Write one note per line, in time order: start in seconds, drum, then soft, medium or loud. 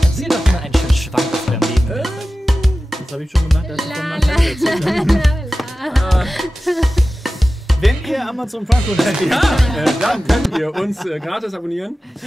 0.02 kick loud
0.02 closed hi-hat loud
0.02 tambourine loud
0.30 snare loud
0.30 closed hi-hat medium
0.30 tambourine medium
0.46 kick medium
0.46 clap medium
0.46 closed hi-hat medium
0.46 tambourine medium
0.74 kick loud
0.74 snare loud
0.74 closed hi-hat medium
0.74 tambourine medium
0.89 kick loud
0.89 closed hi-hat medium
0.89 tambourine medium
1.17 snare loud
1.17 closed hi-hat medium
1.17 tambourine medium
1.33 snare medium
1.33 clap medium
1.33 tambourine medium
1.48 mid tom medium
1.62 snare loud
1.62 tambourine medium
1.77 kick medium
1.77 closed hi-hat medium
2.05 cross-stick loud
2.05 closed hi-hat medium
2.21 closed hi-hat medium
2.48 kick medium
2.48 cross-stick loud
2.48 closed hi-hat medium
2.63 kick medium
2.63 closed hi-hat medium
2.92 cross-stick medium
2.92 closed hi-hat medium
3.09 closed hi-hat medium
3.35 kick medium
3.35 cross-stick medium
3.35 closed hi-hat medium
3.51 kick loud
3.51 closed hi-hat medium
3.79 cross-stick loud
3.79 closed hi-hat medium
3.95 closed hi-hat medium
4.22 kick medium
4.22 cross-stick medium
4.22 closed hi-hat medium
4.37 kick medium
4.37 closed hi-hat medium
4.66 cross-stick medium
4.66 closed hi-hat medium
4.82 closed hi-hat medium
5.09 kick medium
5.09 cross-stick medium
5.09 closed hi-hat medium
5.24 kick loud
5.24 closed hi-hat medium
5.52 cross-stick loud
5.52 closed hi-hat medium
5.68 closed hi-hat medium
5.96 kick medium
5.96 cross-stick medium
5.96 closed hi-hat medium
6.11 kick medium
6.11 closed hi-hat medium
6.39 cross-stick medium
6.39 closed hi-hat medium
6.56 closed hi-hat medium
6.83 kick medium
6.83 cross-stick loud
6.83 closed hi-hat medium
6.98 kick loud
6.98 closed hi-hat medium
7.26 cross-stick loud
7.26 closed hi-hat medium
7.42 kick medium
7.42 closed hi-hat medium
7.69 kick medium
7.69 cross-stick medium
7.69 closed hi-hat medium
7.85 kick medium
7.85 crash medium
8.72 kick loud
8.72 crash loud
8.72 tambourine loud
8.99 snare loud
8.99 closed hi-hat medium
8.99 tambourine medium
9.15 clap medium
9.15 closed hi-hat medium
9.15 tambourine medium
9.43 kick loud
9.43 snare loud
9.43 closed hi-hat medium
9.43 tambourine medium
9.58 kick loud
9.58 closed hi-hat loud
9.58 tambourine medium
9.86 snare loud
9.86 closed hi-hat medium
9.86 tambourine medium
10.02 clap medium
10.02 closed hi-hat medium
10.02 tambourine loud
10.29 kick medium
10.29 snare loud
10.29 closed hi-hat medium
10.29 tambourine medium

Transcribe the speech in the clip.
Erzähl doch jemand einen schönen Schwank aus eurem Leben. in der Zeit. Das habe ich schon gemacht, als ich von Hamill erzählt habe. Wenn ihr Amazon Prime Kunde seid, Ja, äh, dann könnt ihr uns äh, gratis abonnieren.